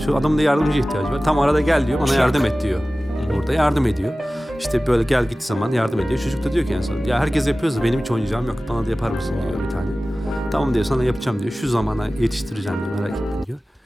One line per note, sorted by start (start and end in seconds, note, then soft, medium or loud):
0.00 0.40 D1 loud
0.00 0.58 D3 medium
0.00 0.61 G#3 medium
0.00 0.56 C4 medium
0.00 0.61 C4 medium
0.00 0.60 D4 medium
0.00 0.58 F4 medium
0.00 0.61 F4 medium
0.00 0.61 G4 medium
0.00 0.62 G#4 loud
0.56 2.37 B2 medium
0.56 1.71 G3 medium
0.56 0.67 A#3 medium
0.56 1.72 D4 loud
0.56 2.37 F4 medium
0.56 2.37 G#4 medium
0.61 0.86 G1 loud
0.61 1.75 B3 medium
0.61 1.73 F4 medium
0.61 1.74 G#4 loud
0.88 0.96 G1 medium
0.88 1.04 D5 medium
0.88 1.03 B5 medium
1.04 1.44 G1 medium
1.04 1.32 F5 medium
1.04 1.32 D6 medium
1.33 2.35 D5 medium
1.33 2.35 B5 medium
1.50 1.89 B1 loud
1.90 2.28 G3 medium
1.90 2.29 B3 medium
1.90 2.30 D4 medium
1.95 2.34 B1 medium
1.95 2.31 F4 medium
1.95 2.31 B4 medium
2.36 3.99 C2 loud
2.36 5.93 D#3 medium
2.36 2.87 A#3 medium
2.36 5.93 A#3 medium
2.36 2.88 D4 medium
2.36 2.88 D#4 medium
2.36 7.72 G4 medium
2.40 2.89 G4 medium
2.40 2.90 C5 medium
2.40 3.25 D5 loud
3.09 4.38 A#3 medium
3.09 4.40 D#4 medium
3.09 4.39 D5 medium
3.14 4.41 G4 medium
3.14 4.41 D#5 medium
3.30 3.99 A#4 medium
4.04 4.17 D#5 medium
4.19 4.45 D5 medium
4.48 4.54 G1 medium
4.48 4.64 C5 medium
4.64 5.28 G1 medium
4.64 5.33 D5 medium
5.50 5.87 A#3 medium
5.50 5.88 D4 medium
5.50 5.88 D#4 medium
5.55 5.89 G4 medium
5.55 5.90 C5 medium
5.95 7.57 A#1 loud
5.95 9.51 C#3 medium
5.95 6.45 G#3 medium
5.95 7.74 G#3 medium
5.95 6.46 C#4 medium
5.95 9.51 C#4 medium
5.95 6.47 D#4 medium
5.95 6.39 A#4 medium
6.00 6.48 F4 medium
6.00 6.49 C5 medium
6.43 6.83 C5 medium
6.67 7.74 G#3 medium
6.67 7.75 C#4 medium
6.67 7.76 D#4 medium
6.72 7.77 F4 medium
6.72 6.77 A#4 medium
6.80 7.81 C#5 medium
6.88 7.32 C#5 medium
7.33 8.91 D#5 medium
7.74 8.02 D#1 medium
7.74 9.53 G3 medium
7.74 8.88 A#3 medium
7.74 8.89 C#4 medium
7.74 9.53 F4 medium
7.74 8.90 F4 medium
7.79 8.91 G4 medium
7.79 8.91 C5 medium
8.06 8.12 D#1 soft
8.22 8.61 D#1 medium
8.67 9.06 G1 medium
9.08 9.45 A#3 medium
9.08 9.46 C#4 medium
9.08 9.47 F4 medium
9.12 9.50 G1 loud
9.12 9.47 G4 medium
9.12 9.48 C5 loud
9.53 11.15 G#1 loud
9.53 13.45 C3 medium
9.53 10.03 G#3 medium
9.53 11.33 A#3 medium
9.53 10.04 C4 medium
9.53 10.05 D#4 medium
9.53 13.45 G4 medium
9.58 10.06 G4 medium
9.58 10.07 A#4 loud
10.25 11.54 G#3 medium
10.25 11.55 C4 medium
10.25 11.56 D#4 medium
10.30 11.57 G4 medium
10.30 11.57 A#4 loud
11.34 13.11 C4 medium
11.65 11.71 G1 medium
11.80 12.44 G1 medium
12.66 13.03 G#3 medium
12.66 13.04 C4 medium
12.66 13.05 D#4 medium
12.71 13.06 G4 medium
12.71 13.07 A#4 loud
13.09 13.45 A3 medium
13.09 13.45 C4 medium
13.09 13.45 D#4 medium
13.14 13.45 A1 loud
13.14 13.45 G4 medium
13.14 13.45 A4 medium